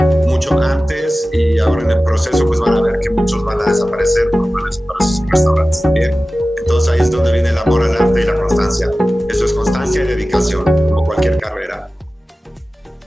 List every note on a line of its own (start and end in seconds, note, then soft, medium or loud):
0.00 0.40 D#2 loud
0.00 0.20 D#3 medium
0.00 0.21 C#4 medium
0.00 0.21 F#4 loud
0.00 0.25 C#5 loud
0.50 0.89 C#2 medium
0.50 0.70 D#3 medium
0.50 0.70 C#4 medium
0.50 0.70 F#4 medium
0.50 0.63 C#5 medium
1.00 1.13 A#4 medium
1.33 1.73 D#2 loud
1.33 1.46 A#4 medium
1.66 1.87 D#3 medium
1.66 1.87 C#4 medium
1.66 1.87 F#4 medium
1.84 2.23 D#2 medium
1.84 1.96 C#5 medium
2.33 2.59 C#2 medium
2.33 2.54 D#3 medium
2.33 2.54 C#4 medium
2.33 2.54 F#4 medium
2.33 2.46 A#4 medium
2.66 3.19 F#1 loud
2.66 2.87 F#3 loud
2.66 2.87 A#3 medium
2.66 2.87 G#4 loud
2.66 2.92 A#4 loud
3.17 3.56 G#1 medium
3.17 3.37 F#3 medium
3.17 3.37 A#3 medium
3.17 3.29 G#4 medium
3.17 3.37 G#4 medium
3.51 3.63 G#4 medium
3.66 3.87 F#3 medium
3.66 3.87 A#3 medium
3.66 3.87 G#4 medium
3.66 3.80 A#4 medium
3.99 4.40 F#1 loud
3.99 4.48 A#4 loud
4.33 4.54 F#3 medium
4.33 4.54 A#3 medium
4.33 4.54 G#4 medium
4.51 4.89 F#1 medium
5.00 5.34 G#1 loud
5.00 5.30 F#3 medium
5.00 5.31 A#3 medium
5.00 5.31 G#4 medium
5.33 5.73 D#2 loud
5.33 5.54 D#3 medium
5.33 5.54 C#4 medium
5.33 5.54 F#4 loud
5.33 5.58 C#5 loud
5.84 6.23 C#2 medium
5.84 6.03 D#3 medium
5.84 6.03 C#4 medium
5.84 6.04 F#4 medium
5.84 5.96 C#5 medium
6.33 6.46 A#4 medium
6.66 7.07 D#2 loud
6.66 6.80 A#4 medium
6.99 7.20 D#3 medium
6.99 7.21 C#4 medium
6.99 7.21 F#4 medium
7.17 7.56 D#2 loud
7.17 7.29 C#5 medium
7.66 7.93 C#2 loud
7.66 7.87 D#3 medium
7.66 7.87 C#4 medium
7.66 7.87 F#4 medium
7.66 7.80 A#4 medium
7.99 8.52 G#1 loud
7.99 8.20 F#3 medium
7.99 8.21 B3 medium
7.99 8.21 G#4 loud
7.99 8.25 A#4 loud
8.50 8.89 A#1 loud
8.50 8.70 F#3 medium
8.50 8.70 B3 medium
8.50 8.62 G#4 medium
8.50 8.70 G#4 medium
8.84 8.96 G#4 medium
8.99 9.20 F#3 medium
8.99 9.21 B3 medium
8.99 9.21 G#4 medium
8.99 9.13 A#4 medium
9.33 9.73 G#1 loud
9.33 9.46 G#4 medium
9.66 9.87 F#3 medium
9.66 9.87 B3 medium
9.66 9.87 G#4 medium
9.84 10.23 G#1 medium
9.84 9.96 F#4 medium
10.33 10.59 A#1 medium
10.33 10.64 F#3 medium
10.33 10.64 B3 medium
10.33 10.46 G#4 medium
10.33 10.64 G#4 medium
10.66 11.07 D#2 loud
10.66 10.87 D#3 loud
10.66 10.87 C#4 medium
10.66 10.87 F#4 loud
10.66 10.92 C#5 loud
11.17 11.40 C#2 loud
11.17 11.37 D#3 medium
11.17 11.37 C#4 medium
11.17 11.37 F#4 medium
11.17 11.29 C#5 medium